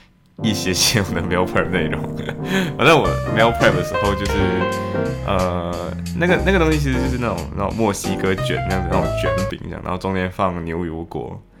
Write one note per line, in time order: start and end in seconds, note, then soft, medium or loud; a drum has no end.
0.39 1.69 G2 soft
0.39 1.03 D3 soft
0.39 1.74 F3 soft
0.44 1.75 C4 soft
1.05 1.72 D3 soft
1.05 1.74 A#3 soft
1.28 1.45 D4 soft
1.41 1.60 F4 soft
1.52 1.68 G4 soft
1.63 1.79 A#4 soft
1.71 3.05 G2 soft
1.71 3.06 C3 soft
1.75 3.07 D#3 soft
1.75 3.08 A#3 soft
2.38 3.05 D3 soft
2.38 3.06 G3 soft
2.38 3.07 C4 soft
3.04 3.46 C2 medium
3.04 3.27 D5 medium
3.04 open hi-hat soft
3.26 3.38 D#3 soft
3.26 3.38 A#3 soft
3.26 3.38 D4 soft
3.26 3.38 F4 medium
3.26 3.39 D#5 medium
3.39 3.59 F5 medium
3.39 closed hi-hat soft
3.50 3.60 D2 soft
3.60 3.71 C#2 medium
3.60 3.71 D#3 medium
3.60 3.71 A#3 soft
3.60 3.71 D4 medium
3.60 3.72 F4 medium
3.60 3.73 D5 medium
3.60 snare soft
3.60 open hi-hat soft
3.72 4.03 D#2 medium
3.72 3.94 D#5 medium
3.72 open hi-hat soft
3.94 4.28 C5 medium
4.04 4.36 D2 medium
4.04 cross-stick medium
4.04 closed hi-hat soft
4.25 4.59 A#4 medium
4.25 kick medium
4.25 ride medium
4.38 5.02 G2 medium
4.38 4.89 F3 soft
4.38 4.89 A#3 medium
4.38 4.89 C#4 soft
4.38 4.89 G4 medium
4.61 4.92 C5 medium
4.72 closed hi-hat soft
4.94 5.05 E3 medium
4.94 5.05 A#3 soft
4.94 5.05 C4 medium
4.94 5.05 A#4 medium
4.94 5.36 C5 medium
5.05 5.36 C2 medium
5.05 open hi-hat soft
5.38 5.69 F#2 medium
5.38 cross-stick medium
5.38 closed hi-hat soft
5.72 6.35 F2 medium
5.72 open hi-hat soft
6.06 closed hi-hat soft
6.27 6.38 F3 medium
6.27 6.38 G#3 soft
6.27 6.38 D#4 medium
6.27 6.38 G4 medium
6.27 open hi-hat soft
6.38 7.01 C2 medium
6.38 open hi-hat soft
6.72 cross-stick medium
6.72 closed hi-hat soft
6.92 7.04 F3 medium
6.92 7.04 C4 soft
6.92 7.04 D4 medium
6.92 7.05 A#4 medium
6.92 open hi-hat soft
7.05 7.68 D2 medium
7.05 open hi-hat soft
7.38 closed hi-hat soft
7.70 8.34 G1 medium
7.70 open hi-hat soft
8.04 8.23 F3 soft
8.04 8.23 B3 soft
8.04 8.23 D4 soft
8.04 8.24 G4 soft
8.04 cross-stick medium
8.04 closed hi-hat soft
8.26 open hi-hat soft
8.37 9.01 C2 medium
8.37 8.43 D#5 medium
8.37 open hi-hat soft
8.57 8.70 F5 medium
8.70 8.92 G5 medium
8.70 closed hi-hat soft
8.91 9.03 E3 medium
8.91 9.03 A3 medium
8.91 9.03 C#4 soft
8.91 9.03 G4 medium
8.91 8.97 D#5 medium
8.91 open hi-hat soft
9.03 9.50 A1 medium
9.03 9.25 E5 medium
9.03 open hi-hat soft
9.26 9.50 C#5 medium
9.38 cross-stick medium
9.38 closed hi-hat soft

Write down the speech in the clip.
一些些我的 meal prep 内容。反正我 meal prep 的时候就是 呃那个那个东西其实就是那种那种墨西哥卷那样子那种卷饼这样，然后中间放牛油果。